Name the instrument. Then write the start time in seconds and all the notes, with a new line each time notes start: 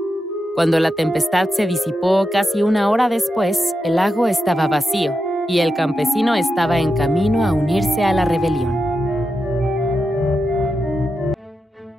pipe organ
Already playing: G4
0.31 G#4
1.01 F4 F5
1.18 D#5
1.36 G4
1.54 C#5
1.71 G#4 C5
1.88 F4
2.05 G4 D#5
2.23 G#4
2.42 A#4 C#5
2.76 C5
2.93 A#4
3.13 G4 C#5
3.30 F5
3.48 F4 D#5
3.65 F5
3.82 E4 E5
3.99 G#4
4.16 G4 F5
4.35 F4
4.51 E4 G5
4.87 G4 F5
5.03 E5
5.22 F4 F5
5.57 D#4 G5
5.75 C#4
5.93 C4 G#5
6.09 C#4
6.28 D#4
6.44 F4
6.63 C2 C3 G4 D#5
6.81 A#1 A#2
6.98 F5
7.14 G#1 G#2
7.33 G1 G2 D#4 G5
7.51 D#5
7.67 A#1 A#2 F5
7.83 G5
8.01 G#1 G#2 F4 G#5
8.37 G1 G2
8.54 F1 F2
8.71 G#1 G#2 F5
8.89 C2 C3
9.07 A#1 A#2 D#5
9.26 C2 C3
9.43 B1 B2 G4 D5
9.61 G5
9.77 C2 C3 F5
9.94 D#5
10.12 D2 D3 D5
10.47 C2 C3 F5
10.66 B1 B2
10.83 C2 C3 D#4 D#5
11.18 D2 D3 F4 D5